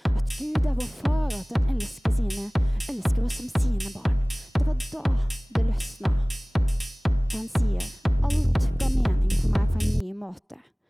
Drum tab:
HH |--o---o---o---o-|--o---o---o---o-|--o---o---o---o-|--o--oo---o---o-|
BD |o---o---o---o---|o---o---o---o---|o---o---o---o---|o---o---o---o---|

HH |--o---o---o---o-|
BD |o---o---o---o---|